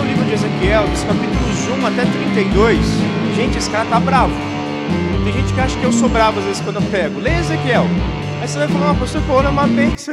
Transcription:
0.00 0.14 D2 medium
0.00 0.16 A2 loud
0.00 0.17 D3 loud
0.15 0.62 D2 medium
0.15 0.40 A2 medium
0.15 0.37 D3 medium
0.15 snare loud
0.15 ride loud
0.38 0.64 A2 medium
0.38 0.65 D3 medium
0.38 ride medium
0.62 1.08 D2 medium
0.62 1.10 A2 medium
0.62 1.11 D3 medium
0.62 kick loud
0.62 ride medium
0.74 snare soft
0.86 kick medium
0.86 ride medium
1.10 1.32 D2 loud
1.10 1.33 A2 medium
1.10 1.32 D3 loud
1.10 snare loud
1.10 ride loud
1.33 1.55 C3 medium
1.33 1.57 G3 medium
1.33 1.59 C4 loud
1.33 kick loud
1.33 crash loud
1.56 2.02 C3 loud
1.56 2.04 G3 loud
1.56 2.05 C4 loud
1.81 ride medium
2.03 2.49 C3 medium
2.03 2.29 G3 medium
2.03 2.26 C4 medium
2.03 snare loud
2.03 ride loud
2.27 2.51 G3 medium
2.27 2.50 C4 medium
2.27 ride medium
2.50 2.96 A2 medium
2.50 2.98 E3 loud
2.50 2.99 A3 loud
2.50 kick loud
2.50 ride loud
2.75 kick loud
2.75 ride medium
2.98 3.44 A2 medium
2.98 3.24 E3 loud
2.98 3.21 A3 loud
2.98 snare loud
2.98 ride loud
3.22 3.46 E3 medium
3.22 3.44 A3 medium
3.22 snare medium
3.35 snare medium
3.46 3.93 D2 loud
3.46 3.93 D3 medium
3.46 kick loud
3.46 crash medium
3.71 crash medium
3.83 snare soft
3.94 4.17 F2 medium
3.94 4.17 F3 loud
3.94 snare loud
3.94 crash medium
4.17 4.88 D2 medium
4.17 4.88 D3 loud
4.17 kick loud
4.17 crash medium
4.41 crash medium
4.66 crash medium
4.88 5.12 F2 loud
4.88 5.13 F3 medium
4.88 snare loud
4.88 crash medium
5.12 5.59 G2 medium
5.12 5.60 G3 medium
5.12 kick loud
5.12 crash medium
5.37 kick loud
5.37 crash medium
5.60 5.83 D2 medium
5.60 5.84 D3 loud
5.60 kick loud
5.60 crash medium
5.83 6.06 A#2 loud
5.83 6.07 A#3 loud
5.83 snare loud
5.83 crash medium
6.07 6.54 D2 medium
6.07 6.55 D3 loud
6.07 kick loud
6.07 crash medium
6.31 crash medium
6.55 muted distorted electric guitar stroke medium
6.55 crash medium
6.79 6.98 D2 medium
6.79 snare loud
6.79 crash medium
7.04 crash medium
7.27 7.74 D2 medium
7.27 7.74 D3 medium
7.27 kick loud
7.27 crash medium
7.50 crash medium
7.74 7.97 F2 loud
7.74 7.98 F3 loud
7.74 snare loud
7.74 crash medium
7.97 8.68 D2 loud
7.97 8.69 D3 loud
7.97 kick loud
7.97 crash medium
8.22 crash medium
8.45 crash medium
8.69 8.92 F2 medium
8.69 8.92 F3 loud
8.69 snare loud
8.69 crash medium
8.92 9.39 G2 medium
8.92 9.39 G3 medium
8.92 kick loud
8.92 crash medium
9.17 kick loud
9.17 crash medium
9.39 9.62 D2 medium
9.39 9.63 D3 loud
9.39 kick loud
9.39 crash medium
9.63 9.86 A#2 loud
9.63 9.87 A#3 loud
9.63 snare loud
9.63 crash medium
9.86 9.95 D2 medium
9.86 9.95 D3 loud
9.86 kick loud
9.86 crash medium

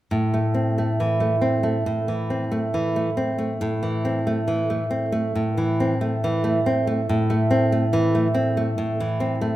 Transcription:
0.11 1.83 A2 soft
0.34 0.69 A3 soft
0.54 0.91 C4 soft
0.78 1.14 A3 soft
1.00 1.35 E3 soft
1.20 1.56 A3 soft
1.41 1.77 C4 soft
1.63 1.99 A3 soft
1.86 3.57 A2 soft
2.08 2.43 E3 soft
2.30 2.65 C4 soft
2.52 2.87 A3 soft
2.74 3.09 E3 soft
2.96 3.31 A3 soft
3.17 3.52 C4 soft
3.38 3.74 A3 soft
3.61 5.32 A2 soft
3.83 4.18 E3 soft
4.05 4.40 C4 soft
4.27 4.62 A3 soft
4.48 4.83 E3 soft
4.70 5.05 A3 soft
4.91 5.26 C4 soft
5.12 5.48 A3 soft
5.35 7.05 A2 soft
5.58 5.93 E3 soft
5.80 6.15 C4 soft
6.01 6.36 A3 soft
6.24 6.59 E3 soft
6.44 6.79 A3 soft
6.66 7.01 C4 soft
6.87 7.09 A3 soft
7.09 8.74 A2 medium
7.30 7.64 A3 soft
7.51 7.85 C4 soft
7.72 8.06 A3 soft
7.93 8.27 E3 soft
8.15 8.49 A3 soft
8.34 8.69 C4 soft
8.57 8.91 A3 soft
8.78 9.56 A2 soft
9.00 9.34 E3 soft
9.20 9.55 C4 soft
9.41 9.56 A3 soft

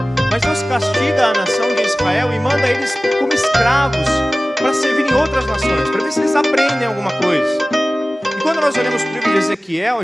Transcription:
0.00 0.16 B1 medium
0.00 0.33 C4 soft
0.00 0.33 F4 soft
0.00 0.33 G#4 soft
0.17 0.42 G#1 medium
0.17 0.31 C5 medium
0.31 0.36 D#5 medium
0.42 1.12 G2 medium
0.42 0.95 G3 medium
0.42 3.65 D4 medium
0.42 0.84 F5 loud
0.82 0.94 D#5 medium
0.94 1.38 F4 soft
0.94 1.38 G4 soft
0.94 1.38 B4 soft
0.94 1.32 D5 medium
1.34 1.46 C5 medium
1.46 1.90 F4 soft
1.46 1.90 G4 soft
1.46 1.90 B4 medium
1.46 1.52 D5 medium
1.54 1.61 D5 medium
1.63 1.69 D5 medium
1.70 1.76 D5 medium
1.77 1.83 D5 medium
1.84 1.93 D5 medium
1.99 2.67 G2 medium
1.99 2.51 D3 medium
1.99 2.48 B4 medium
2.50 2.94 F4 soft
2.50 2.57 G4 medium
2.50 2.94 G4 soft
2.50 2.94 B4 soft
2.58 2.65 G4 medium
2.66 2.73 G4 medium
2.75 2.81 G4 soft
2.82 2.88 G4 soft
2.90 2.95 G4 soft
2.96 3.02 G4 medium
3.03 3.45 F4 soft
3.03 3.10 G4 soft
3.03 3.45 G4 soft
3.03 3.46 B4 medium
3.11 3.20 G4 medium
3.31 3.43 D5 medium
3.44 3.55 D#5 medium
3.54 4.22 C2 medium
3.54 4.05 C3 medium
3.54 5.58 C4 medium
3.54 3.91 F5 loud
3.93 4.05 D#5 medium
4.06 4.49 C4 soft
4.06 4.49 D#4 soft
4.06 4.49 G4 soft
4.06 4.32 D#5 medium
4.32 4.57 D5 medium
4.57 5.01 C4 soft
4.57 5.01 D#4 soft
4.57 5.01 G4 medium
4.57 4.83 D#5 medium
4.83 5.08 D5 medium
5.08 5.79 C2 medium
5.08 5.17 C5 medium
5.13 5.63 G3 medium
5.18 5.24 C5 medium
5.25 5.32 C5 medium
5.33 5.40 C5 soft
5.41 5.47 C5 medium
5.48 5.53 C5 soft
5.54 5.60 C5 soft
5.61 6.05 C4 soft
5.61 6.38 D#4 medium
5.61 6.06 D#4 soft
5.61 6.06 G4 soft
5.61 5.68 C5 soft
5.69 5.76 C5 medium
5.78 5.84 C5 soft
5.85 5.91 C5 soft
5.93 5.99 C5 soft
6.00 6.07 C5 medium
6.16 6.58 C4 medium
6.16 6.58 D#4 soft
6.16 6.58 G4 medium
6.44 6.49 D5 medium
6.57 6.68 F5 medium
6.66 7.19 C3 medium
6.66 8.81 C4 medium
6.66 7.05 F5 medium
7.09 7.20 D#5 medium
7.19 7.61 C4 soft
7.19 7.62 D#4 soft
7.19 7.62 G4 soft
7.19 7.58 D5 medium
7.60 7.65 C5 medium
7.71 8.13 C4 soft
7.71 8.13 D#4 soft
7.71 8.13 G4 medium
7.71 8.21 D#5 medium
8.22 8.73 G3 medium
8.22 8.30 C5 medium
8.31 8.39 C5 medium
8.40 8.46 C5 medium
8.47 8.53 C5 medium
8.54 8.60 C5 medium
8.62 8.68 C5 medium
8.74 9.17 D#3 soft
8.74 9.16 C4 soft
8.74 9.24 D4 medium
8.74 8.82 G4 medium
8.74 9.17 G4 soft
8.84 8.90 G4 soft
8.91 8.98 G4 soft
8.99 9.05 G4 soft
9.06 9.12 G4 soft
9.13 9.20 G4 soft
9.22 9.54 C4 soft
9.22 9.54 D#4 medium
9.22 9.27 G4 soft
9.26 9.54 D#4 soft
9.26 9.54 G4 medium
9.26 9.35 G4 soft
9.36 9.43 G4 soft

